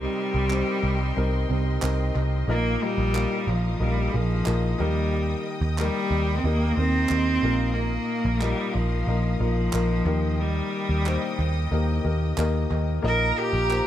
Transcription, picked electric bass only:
0.35 C2
0.83 C2
1.17 C2
1.50 C2
1.83 C2
2.15 C2
2.48 A#1
2.98 A#1
3.47 A#1
3.80 A#1
4.14 A#1
4.47 A#1
4.80 D#2
5.61 D#2
6.11 D#2
6.44 D#2
6.77 D#2
7.10 D#2
7.43 A#1
8.25 A#1
8.75 A#1
9.07 A#1
9.40 A#1
9.74 A#1
10.05 D#2
10.89 D#2
11.39 D#2
11.72 D#2
12.05 D#2
12.38 D#2
12.71 D#2
13.04 A#1
13.53 A#1

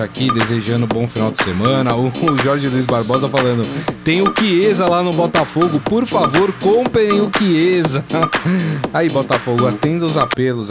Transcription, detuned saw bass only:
0.16 G#1
0.66 G#1
1.15 G#1
1.65 G#2
2.15 C#2
2.64 C#2
3.14 G#1
3.63 C#2
4.13 D#2
4.62 D#2
5.12 D#2
5.62 D#1
6.11 D#2
6.61 D#2
7.11 D#2
7.60 D#1
8.10 G#1
8.59 G#1
9.09 G#1
9.58 G#2
10.08 C#2

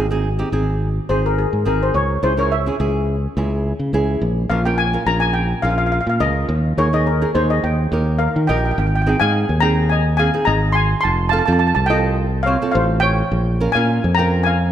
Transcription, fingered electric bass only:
Already playing: G#1
0.52 G#1
1.09 G#1
1.53 G#2
1.66 G#1
1.94 C#2
2.23 C#2
2.80 C#2
3.37 C#2
3.79 C#3
3.93 C#2
4.22 A#1
4.50 A#1
5.06 A#1
5.63 A#1
6.07 A#2
6.20 C#2
6.49 D#2
6.77 D#2
7.35 D#2
7.64 D#2
7.92 D#2
8.36 D#3
8.49 A#1
8.78 G#1
9.21 G#2
9.49 D#2
10.47 G#1
11.05 F1
11.48 F2
11.76 C2
12.75 A1
13.32 A#1
13.75 A#2
14.04 F2

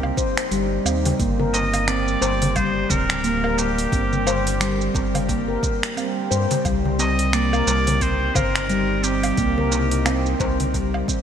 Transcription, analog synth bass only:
Already playing: C2
0.51 G1
0.85 D#2
1.19 G1
2.22 G1
2.90 D1
3.92 G1
4.95 G1
6.31 G2
6.65 C2
7.67 C2
8.35 G1
9.38 C2
10.40 C2

